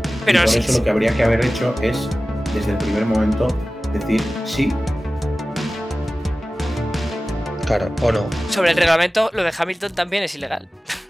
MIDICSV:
0, 0, Header, 1, 5, 480
1, 0, Start_track
1, 0, Key_signature, -1, "minor"
1, 0, Tempo, 689655
1, 1471, Time_signature, 4, 2, 24, 8
1, 6174, End_track
2, 0, Start_track
2, 0, Title_t, "Analog synth pad"
2, 0, Program_c, 0, 89
2, 0, Note_on_c, 0, 49, 76
2, 0, Note_on_c, 0, 61, 69
2, 0, Note_on_c, 0, 64, 69
2, 0, Note_on_c, 0, 69, 67
2, 0, Note_on_c, 0, 76, 83
2, 3363, Note_off_c, 0, 49, 0
2, 3363, Note_off_c, 0, 61, 0
2, 3363, Note_off_c, 0, 64, 0
2, 3363, Note_off_c, 0, 76, 0
2, 3393, Note_on_c, 0, 62, 76
2, 3394, Note_on_c, 0, 65, 70
2, 6174, Note_off_c, 0, 62, 0
2, 6174, Note_off_c, 0, 65, 0
2, 6174, Note_off_c, 0, 69, 0
2, 6174, End_track
3, 0, Start_track
3, 0, Title_t, "Synth arpeggio sound"
3, 0, Program_c, 1, 84
3, 31, Note_on_c, 1, 49, 87
3, 95, Note_off_c, 1, 49, 0
3, 151, Note_on_c, 1, 57, 106
3, 257, Note_off_c, 1, 57, 0
3, 271, Note_on_c, 1, 49, 76
3, 377, Note_off_c, 1, 49, 0
3, 391, Note_on_c, 1, 61, 78
3, 497, Note_off_c, 1, 61, 0
3, 511, Note_on_c, 1, 49, 100
3, 617, Note_off_c, 1, 49, 0
3, 630, Note_on_c, 1, 57, 72
3, 694, Note_off_c, 1, 57, 0
3, 751, Note_on_c, 1, 49, 78
3, 857, Note_off_c, 1, 49, 0
3, 871, Note_on_c, 1, 61, 71
3, 985, Note_off_c, 1, 61, 0
3, 991, Note_on_c, 1, 49, 85
3, 1055, Note_off_c, 1, 49, 0
3, 1112, Note_on_c, 1, 57, 104
3, 1218, Note_off_c, 1, 57, 0
3, 1231, Note_on_c, 1, 49, 77
3, 1337, Note_off_c, 1, 49, 0
3, 1351, Note_on_c, 1, 61, 78
3, 1457, Note_off_c, 1, 61, 0
3, 1472, Note_on_c, 1, 49, 97
3, 1578, Note_off_c, 1, 49, 0
3, 1592, Note_on_c, 1, 57, 77
3, 1655, Note_off_c, 1, 57, 0
3, 1712, Note_on_c, 1, 49, 74
3, 1818, Note_off_c, 1, 49, 0
3, 1831, Note_on_c, 1, 61, 76
3, 1945, Note_off_c, 1, 61, 0
3, 1951, Note_on_c, 1, 49, 86
3, 2015, Note_off_c, 1, 49, 0
3, 2071, Note_on_c, 1, 57, 106
3, 2177, Note_off_c, 1, 57, 0
3, 2191, Note_on_c, 1, 49, 78
3, 2297, Note_off_c, 1, 49, 0
3, 2312, Note_on_c, 1, 61, 76
3, 2418, Note_off_c, 1, 61, 0
3, 2431, Note_on_c, 1, 49, 101
3, 2537, Note_off_c, 1, 49, 0
3, 2551, Note_on_c, 1, 57, 74
3, 2615, Note_off_c, 1, 57, 0
3, 2671, Note_on_c, 1, 49, 77
3, 2777, Note_off_c, 1, 49, 0
3, 2791, Note_on_c, 1, 61, 76
3, 2905, Note_off_c, 1, 61, 0
3, 2911, Note_on_c, 1, 49, 82
3, 2975, Note_off_c, 1, 49, 0
3, 3031, Note_on_c, 1, 57, 102
3, 3137, Note_off_c, 1, 57, 0
3, 3151, Note_on_c, 1, 49, 75
3, 3257, Note_off_c, 1, 49, 0
3, 3272, Note_on_c, 1, 61, 77
3, 3378, Note_off_c, 1, 61, 0
3, 3392, Note_on_c, 1, 50, 98
3, 3498, Note_off_c, 1, 50, 0
3, 3511, Note_on_c, 1, 57, 78
3, 3575, Note_off_c, 1, 57, 0
3, 3632, Note_on_c, 1, 50, 74
3, 3738, Note_off_c, 1, 50, 0
3, 3753, Note_on_c, 1, 62, 73
3, 3866, Note_off_c, 1, 62, 0
3, 3872, Note_on_c, 1, 50, 84
3, 3935, Note_off_c, 1, 50, 0
3, 3992, Note_on_c, 1, 57, 105
3, 4098, Note_off_c, 1, 57, 0
3, 4111, Note_on_c, 1, 50, 79
3, 4217, Note_off_c, 1, 50, 0
3, 4232, Note_on_c, 1, 62, 79
3, 4338, Note_off_c, 1, 62, 0
3, 4352, Note_on_c, 1, 50, 100
3, 4458, Note_off_c, 1, 50, 0
3, 4471, Note_on_c, 1, 57, 74
3, 4535, Note_off_c, 1, 57, 0
3, 4592, Note_on_c, 1, 50, 77
3, 4698, Note_off_c, 1, 50, 0
3, 4711, Note_on_c, 1, 62, 73
3, 4825, Note_off_c, 1, 62, 0
3, 4831, Note_on_c, 1, 50, 87
3, 4895, Note_off_c, 1, 50, 0
3, 4951, Note_on_c, 1, 57, 104
3, 5057, Note_off_c, 1, 57, 0
3, 5071, Note_on_c, 1, 50, 76
3, 5177, Note_off_c, 1, 50, 0
3, 5191, Note_on_c, 1, 62, 75
3, 5297, Note_off_c, 1, 62, 0
3, 5311, Note_on_c, 1, 50, 99
3, 5417, Note_off_c, 1, 50, 0
3, 5431, Note_on_c, 1, 57, 75
3, 5495, Note_off_c, 1, 57, 0
3, 5551, Note_on_c, 1, 50, 74
3, 5657, Note_off_c, 1, 50, 0
3, 5671, Note_on_c, 1, 62, 71
3, 5785, Note_off_c, 1, 62, 0
3, 5791, Note_on_c, 1, 50, 82
3, 5855, Note_off_c, 1, 50, 0
3, 5911, Note_on_c, 1, 57, 106
3, 6017, Note_off_c, 1, 57, 0
3, 6031, Note_on_c, 1, 50, 79
3, 6137, Note_off_c, 1, 50, 0
3, 6151, Note_on_c, 1, 62, 79
3, 6174, Note_off_c, 1, 62, 0
3, 6174, End_track
4, 0, Start_track
4, 0, Title_t, "Analog synth bass"
4, 0, Program_c, 2, 38
4, 31, Note_on_c, 2, 37, 96
4, 128, Note_off_c, 2, 37, 0
4, 271, Note_on_c, 2, 37, 94
4, 368, Note_off_c, 2, 37, 0
4, 391, Note_on_c, 2, 37, 83
4, 488, Note_off_c, 2, 37, 0
4, 511, Note_on_c, 2, 37, 103
4, 608, Note_off_c, 2, 37, 0
4, 750, Note_on_c, 2, 37, 94
4, 848, Note_off_c, 2, 37, 0
4, 871, Note_on_c, 2, 37, 82
4, 968, Note_off_c, 2, 37, 0
4, 991, Note_on_c, 2, 37, 101
4, 1088, Note_off_c, 2, 37, 0
4, 1230, Note_on_c, 2, 37, 93
4, 1328, Note_off_c, 2, 37, 0
4, 1351, Note_on_c, 2, 37, 80
4, 1448, Note_off_c, 2, 37, 0
4, 1471, Note_on_c, 2, 37, 99
4, 1568, Note_off_c, 2, 37, 0
4, 1590, Note_on_c, 2, 37, 78
4, 1688, Note_off_c, 2, 37, 0
4, 1710, Note_on_c, 2, 37, 93
4, 1808, Note_off_c, 2, 37, 0
4, 1830, Note_on_c, 2, 37, 84
4, 1928, Note_off_c, 2, 37, 0
4, 1951, Note_on_c, 2, 37, 98
4, 2048, Note_off_c, 2, 37, 0
4, 2191, Note_on_c, 2, 37, 95
4, 2288, Note_off_c, 2, 37, 0
4, 2311, Note_on_c, 2, 37, 83
4, 2409, Note_off_c, 2, 37, 0
4, 2431, Note_on_c, 2, 33, 101
4, 2529, Note_off_c, 2, 33, 0
4, 2672, Note_on_c, 2, 37, 99
4, 2769, Note_off_c, 2, 37, 0
4, 2792, Note_on_c, 2, 33, 82
4, 2889, Note_off_c, 2, 33, 0
4, 2912, Note_on_c, 2, 37, 101
4, 3009, Note_off_c, 2, 37, 0
4, 3152, Note_on_c, 2, 33, 92
4, 3249, Note_off_c, 2, 33, 0
4, 3272, Note_on_c, 2, 37, 82
4, 3369, Note_off_c, 2, 37, 0
4, 3391, Note_on_c, 2, 38, 98
4, 3488, Note_off_c, 2, 38, 0
4, 3512, Note_on_c, 2, 38, 77
4, 3609, Note_off_c, 2, 38, 0
4, 3632, Note_on_c, 2, 38, 94
4, 3729, Note_off_c, 2, 38, 0
4, 3752, Note_on_c, 2, 38, 81
4, 3849, Note_off_c, 2, 38, 0
4, 3871, Note_on_c, 2, 38, 98
4, 3969, Note_off_c, 2, 38, 0
4, 4111, Note_on_c, 2, 38, 93
4, 4209, Note_off_c, 2, 38, 0
4, 4231, Note_on_c, 2, 38, 84
4, 4328, Note_off_c, 2, 38, 0
4, 4351, Note_on_c, 2, 38, 102
4, 4448, Note_off_c, 2, 38, 0
4, 4590, Note_on_c, 2, 38, 98
4, 4688, Note_off_c, 2, 38, 0
4, 4711, Note_on_c, 2, 38, 80
4, 4808, Note_off_c, 2, 38, 0
4, 4831, Note_on_c, 2, 38, 101
4, 4928, Note_off_c, 2, 38, 0
4, 5071, Note_on_c, 2, 33, 95
4, 5168, Note_off_c, 2, 33, 0
4, 5191, Note_on_c, 2, 38, 82
4, 5289, Note_off_c, 2, 38, 0
4, 5311, Note_on_c, 2, 38, 102
4, 5408, Note_off_c, 2, 38, 0
4, 5431, Note_on_c, 2, 38, 76
4, 5528, Note_off_c, 2, 38, 0
4, 5551, Note_on_c, 2, 38, 92
4, 5648, Note_off_c, 2, 38, 0
4, 5671, Note_on_c, 2, 38, 82
4, 5768, Note_off_c, 2, 38, 0
4, 5791, Note_on_c, 2, 38, 99
4, 5888, Note_off_c, 2, 38, 0
4, 6031, Note_on_c, 2, 38, 94
4, 6128, Note_off_c, 2, 38, 0
4, 6152, Note_on_c, 2, 38, 84
4, 6174, Note_off_c, 2, 38, 0
4, 6174, End_track
5, 0, Start_track
5, 0, Title_t, "Drums"
5, 30, Note_on_c, 9, 38, 122
5, 30, Note_on_c, 9, 42, 80
5, 100, Note_off_c, 9, 38, 0
5, 100, Note_off_c, 9, 42, 0
5, 271, Note_on_c, 9, 42, 80
5, 340, Note_off_c, 9, 42, 0
5, 391, Note_on_c, 9, 36, 63
5, 391, Note_on_c, 9, 42, 54
5, 460, Note_off_c, 9, 36, 0
5, 461, Note_off_c, 9, 42, 0
5, 511, Note_on_c, 9, 36, 123
5, 511, Note_on_c, 9, 42, 79
5, 580, Note_off_c, 9, 36, 0
5, 581, Note_off_c, 9, 42, 0
5, 752, Note_on_c, 9, 38, 63
5, 752, Note_on_c, 9, 42, 82
5, 821, Note_off_c, 9, 38, 0
5, 821, Note_off_c, 9, 42, 0
5, 871, Note_on_c, 9, 42, 54
5, 871, Note_on_c, 9, 47, 95
5, 941, Note_off_c, 9, 42, 0
5, 941, Note_off_c, 9, 47, 0
5, 990, Note_on_c, 9, 38, 118
5, 990, Note_on_c, 9, 42, 78
5, 1060, Note_off_c, 9, 38, 0
5, 1060, Note_off_c, 9, 42, 0
5, 1231, Note_on_c, 9, 42, 78
5, 1301, Note_off_c, 9, 42, 0
5, 1351, Note_on_c, 9, 42, 54
5, 1421, Note_off_c, 9, 42, 0
5, 1471, Note_on_c, 9, 36, 122
5, 1471, Note_on_c, 9, 42, 75
5, 1540, Note_off_c, 9, 36, 0
5, 1541, Note_off_c, 9, 42, 0
5, 1711, Note_on_c, 9, 38, 65
5, 1711, Note_on_c, 9, 42, 80
5, 1781, Note_off_c, 9, 38, 0
5, 1781, Note_off_c, 9, 42, 0
5, 1831, Note_on_c, 9, 42, 51
5, 1831, Note_on_c, 9, 47, 98
5, 1901, Note_off_c, 9, 42, 0
5, 1901, Note_off_c, 9, 47, 0
5, 1951, Note_on_c, 9, 38, 126
5, 1951, Note_on_c, 9, 42, 74
5, 2021, Note_off_c, 9, 38, 0
5, 2021, Note_off_c, 9, 42, 0
5, 2191, Note_on_c, 9, 42, 79
5, 2261, Note_off_c, 9, 42, 0
5, 2312, Note_on_c, 9, 42, 51
5, 2381, Note_off_c, 9, 42, 0
5, 2431, Note_on_c, 9, 36, 119
5, 2431, Note_on_c, 9, 42, 78
5, 2501, Note_off_c, 9, 36, 0
5, 2501, Note_off_c, 9, 42, 0
5, 2672, Note_on_c, 9, 42, 78
5, 2741, Note_off_c, 9, 42, 0
5, 2792, Note_on_c, 9, 42, 52
5, 2861, Note_off_c, 9, 42, 0
5, 2912, Note_on_c, 9, 38, 119
5, 2912, Note_on_c, 9, 42, 76
5, 2982, Note_off_c, 9, 38, 0
5, 2982, Note_off_c, 9, 42, 0
5, 3152, Note_on_c, 9, 42, 77
5, 3222, Note_off_c, 9, 42, 0
5, 3272, Note_on_c, 9, 42, 52
5, 3342, Note_off_c, 9, 42, 0
5, 3391, Note_on_c, 9, 36, 118
5, 3392, Note_on_c, 9, 42, 76
5, 3461, Note_off_c, 9, 36, 0
5, 3462, Note_off_c, 9, 42, 0
5, 3632, Note_on_c, 9, 42, 74
5, 3702, Note_off_c, 9, 42, 0
5, 3752, Note_on_c, 9, 42, 51
5, 3822, Note_off_c, 9, 42, 0
5, 3872, Note_on_c, 9, 38, 117
5, 3872, Note_on_c, 9, 42, 75
5, 3941, Note_off_c, 9, 38, 0
5, 3941, Note_off_c, 9, 42, 0
5, 4111, Note_on_c, 9, 42, 76
5, 4181, Note_off_c, 9, 42, 0
5, 4231, Note_on_c, 9, 36, 61
5, 4231, Note_on_c, 9, 42, 48
5, 4301, Note_off_c, 9, 36, 0
5, 4301, Note_off_c, 9, 42, 0
5, 4351, Note_on_c, 9, 36, 120
5, 4351, Note_on_c, 9, 42, 73
5, 4420, Note_off_c, 9, 36, 0
5, 4421, Note_off_c, 9, 42, 0
5, 4591, Note_on_c, 9, 38, 60
5, 4591, Note_on_c, 9, 42, 74
5, 4661, Note_off_c, 9, 38, 0
5, 4661, Note_off_c, 9, 42, 0
5, 4711, Note_on_c, 9, 42, 49
5, 4711, Note_on_c, 9, 47, 96
5, 4781, Note_off_c, 9, 42, 0
5, 4781, Note_off_c, 9, 47, 0
5, 4831, Note_on_c, 9, 38, 114
5, 4831, Note_on_c, 9, 42, 71
5, 4901, Note_off_c, 9, 38, 0
5, 4901, Note_off_c, 9, 42, 0
5, 5071, Note_on_c, 9, 42, 74
5, 5141, Note_off_c, 9, 42, 0
5, 5192, Note_on_c, 9, 42, 50
5, 5261, Note_off_c, 9, 42, 0
5, 5311, Note_on_c, 9, 36, 115
5, 5311, Note_on_c, 9, 42, 72
5, 5380, Note_off_c, 9, 36, 0
5, 5381, Note_off_c, 9, 42, 0
5, 5551, Note_on_c, 9, 38, 57
5, 5551, Note_on_c, 9, 42, 77
5, 5620, Note_off_c, 9, 38, 0
5, 5620, Note_off_c, 9, 42, 0
5, 5671, Note_on_c, 9, 42, 51
5, 5671, Note_on_c, 9, 47, 93
5, 5740, Note_off_c, 9, 42, 0
5, 5740, Note_off_c, 9, 47, 0
5, 5791, Note_on_c, 9, 38, 113
5, 5791, Note_on_c, 9, 42, 73
5, 5860, Note_off_c, 9, 38, 0
5, 5860, Note_off_c, 9, 42, 0
5, 6030, Note_on_c, 9, 42, 75
5, 6099, Note_off_c, 9, 42, 0
5, 6151, Note_on_c, 9, 42, 51
5, 6174, Note_off_c, 9, 42, 0
5, 6174, End_track
0, 0, End_of_file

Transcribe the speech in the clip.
y Pero por sí, eso lo que habría que haber hecho es, desde el primer momento, decir sí. Claro, o no. sobre el reglamento, lo de Hamilton también es ilegal.